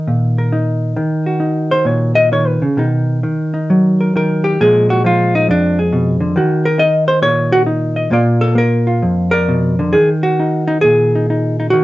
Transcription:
hollow-body jazz guitar
Already playing: D#3 D#4 F#4 A#4
0.07 A#2
0.38 A#4
0.52 D#4
0.96 D#3
1.26 F#4
1.40 D#4
1.71 C5
1.85 A#2 C#5
2.15 D#5
2.32 D#3 C#5
2.47 B4
2.62 C#3 G#4
2.77 B2 D#3 D#4 F#4
3.23 D#3
3.54 D#4
3.70 F#3
4.01 A#4
4.16 D#3 A#4
4.44 G4
4.61 A#2 F3 G#3 G#4
4.90 F#4
5.04 F3 F4
5.35 D#4
5.49 F2 D4
5.79 G#4
5.93 B2
6.20 D3
6.36 D#3 F#4
6.65 A#4
6.78 D#4 D#5
7.08 C5
7.22 A#2 C#5
7.52 F#4
7.66 D#4
7.96 D#5
8.11 A#2 A#3 F4 D5
8.41 A4
8.55 A#3 A#4
8.87 F4
9.02 F2
9.31 A#4 D5
9.48 B2
9.79 D3
9.93 D#3 G#4
10.23 F#4
10.40 D#4
10.68 D#4
10.81 A#2 G#4
11.15 D#4
11.30 D#4
11.60 D#4
11.70 D#3 F#4

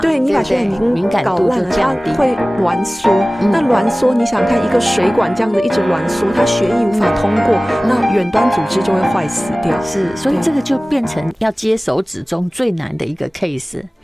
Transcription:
upright piano
Already playing: D#5
0.03 D#3 G3 D#4
0.36 D#2 D#3
0.69 D1 D2
1.03 C2 G4 A#4 D5
1.36 D1 D2 F5
1.70 D#2 D#3 G4 A#4 D#5
2.04 G3 A#3 D#4 F5
2.21 G5
2.38 A#1 A#2 G4 A#4 D#5
2.71 G3 A#3 D#4 G5
3.04 A#1 A#2 D5 F5 A#5
3.21 G5
3.38 G#3 A#3 D4
3.70 F1 F2 A#4 D5 F5
3.87 G#5
4.03 G#3 A#3 D4
4.20 F5
4.37 F1 F2 A#4 D5 F5
4.53 D#5
4.70 G#3 A#3 F4 F5
4.86 G5
5.03 A#1 A#2
5.20 F5
5.37 G#3 A#3 F4
5.53 D5
5.70 F1 F2
6.04 G#3 A#3 F4
6.37 A#1 A#2 G#4 A#4 D5
6.70 G#3 A#3 F4 F5
7.02 G1 G2 G4 A#4 D#5
7.36 G3 A#3 D#4 F5
7.52 G5
7.69 G1 G2 G4 A#4 D#5
8.02 G3 A#3 D#4 G5
8.35 G#1 G#2 F5 G#5 C6
8.52 G#5
8.70 F3 G#3 C4
8.86 F5
9.03 A#1 A#2 G5
9.36 F3 G#3 D4
9.53 F5
9.69 D#2 D#3 G4 A#4 D#5
10.03 D#3 G3 D#4
10.37 A#1 A#2
10.71 D#3 G3 D#4
11.03 D#2 D#3

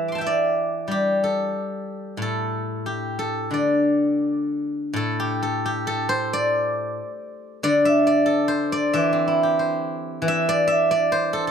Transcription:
guzheng
Already playing: E3 G3 E5
0.08 C6 D6
0.15 G5 A5
0.21 E5
0.27 D5
0.88 G3 G4
1.24 A4
2.17 A2
2.22 A4
2.86 G4
3.19 A4
3.51 D3 D5
4.93 A2 A4
5.20 G4
5.43 A4
5.66 G4
5.87 A4
6.09 C5
6.33 D5
7.63 D3 D5
7.85 E5
8.07 D5
8.26 A4
8.48 C5
8.72 D5
8.94 E3 E5
9.13 C4
9.28 E4
9.43 G4
9.59 C5
10.22 E3
10.28 E5
10.49 D5
10.68 E5
10.91 D5
11.12 C5
11.33 A4

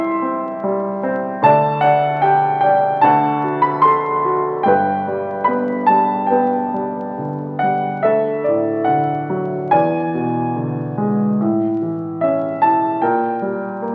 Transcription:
grand piano
Already playing: C2 C3 C4 E4 E5 G5 C6 D6
0.22 C4
0.63 G3
1.03 C4
1.42 D2 D3 D5 A5
1.81 D4 F#5
2.22 G4 G5
2.61 D4 G5
3.01 D2 D3 F#5 A5
3.44 F#4
3.62 B5
3.82 A4 C6
4.25 F#4
4.63 G1 G2 G5
4.68 B4
5.07 G3
5.44 B3 B5
5.86 G3 A5
6.27 B4 G5
6.32 B3
6.74 G3
7.18 D3
7.59 G3 F#5
8.03 D2 A4 E5
8.44 A2 D5
8.84 D3 F#5
9.30 F#3
9.71 E2 D5 G#5
10.14 B2
10.56 D3
10.97 G#3
11.40 A2
11.82 E3
12.21 C#4 E5
12.62 E4 A5
13.02 A#2 A#4 G5
13.42 G3
13.82 A#3

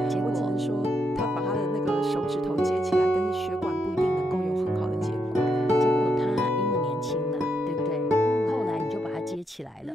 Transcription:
steel-string acoustic guitar
Already playing: B2 D3 D4 F#4
0.84 A4
1.18 B2 B4
1.54 D3
1.87 G#4
2.23 D3
2.58 F#2 F#4
2.92 F#4
3.62 E4
3.97 C#3 F#4
4.32 F#3
4.66 G#2
5.01 A2
5.35 B2 D3 D4 F#4
5.69 A4
6.38 B4
6.74 B2
7.09 D3
7.41 B4
7.78 D3
8.11 A2 A4
8.48 C#4
8.80 A4

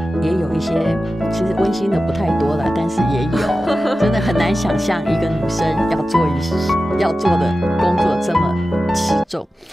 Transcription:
grand piano
Already playing: E2 G#5
0.14 G#3 B3 E4
0.50 G#3 B3 E4
0.67 E5
0.76 D5
0.84 A1 C#5
1.21 A3 C#4 E4 E5
1.57 A3 C#4 E4 F#5
1.92 E2 E5
2.28 A3 C#4 E4 G#5
2.63 A3 C#4 E4 A5
2.98 B1 G#5
3.32 G#3 D4
3.49 F#5
3.67 G#3 D4 E5
4.00 B1 D5
4.35 G#3 D4 D5
4.70 G#3 D4 D5
5.06 A1 E5
5.42 A3 C#4 E4
5.59 G#5
5.78 A3 C#4 E4 A5
6.14 E2 B5
6.51 G#3 C#4 F#4
6.69 C#6
6.90 G#3 C#4 F#4
7.25 F2 G#5
7.62 G#3 C#4 B4
7.79 A5
7.98 G#3 C#4 B4 G#5
8.35 F2 B5
8.72 G#3 C#4 B4
8.89 A5
9.09 G#3 C#4 B4 G#5

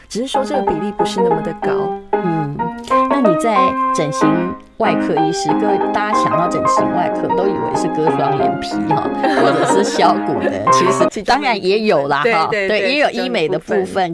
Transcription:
honky-tonk piano
0.34 G#3 G#4 G#5
0.53 G3 G4 G5
0.67 G#3 G#4 G#5
0.99 G#3 G#4 G#5
1.18 A#3 A#4 A#5
1.31 G#3 G#4 G#5
1.62 G3 G4 G5
2.13 G#3 G#4 G#5
2.59 A#3 A#4 A#5
2.90 C4 C5 C6
3.11 C#4 C#5 C#6
3.24 D#4 D#5 D#6
3.56 C4 C5 C6
4.21 G#2 G#3 C4 D#4
4.84 G#2 G#3 C4 D#4
5.17 G4 G5
5.49 G#2 C4 G#4 G#5
5.68 G4 G5
5.81 G#3 C4 D#4 G#4 G#5
6.13 D#2 C5 C6
6.31 D#5 D#6
6.44 G#3 C4 D#4
6.65 C5 C6
6.77 G#2 C4 G#4 D#5 G#5
7.10 F#3 C4 D#4
7.29 A#4 A#5
7.42 D#2
7.74 F#3 C4 D#4 G#4 G#5
8.07 C#3 F4 G#4 G#5
8.27 G4 G5
8.40 F3 G#3 C#4 F4 F5
8.71 G#2
8.91 G#4 G#5
9.04 F3 G#3 C#4
9.24 G4 G5
9.37 C#3 F4 C#5 F5
9.69 F3 G#3 C#4 A#4 A#5
10.02 G#2 G#4 F5 G#5
10.35 F3 G#3 C#4
10.67 C3 C5 C6
10.86 C#5 C#6
11.00 G#3 C4 D#4 D#5 D#6

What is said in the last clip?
只是说这个比例不是那么的高。嗯，那你在整形外科医师，各位大家想到整形外科都以为是割双眼皮哈，或者是削骨的，其实 当然也有啦哈，对，也有医美的部分。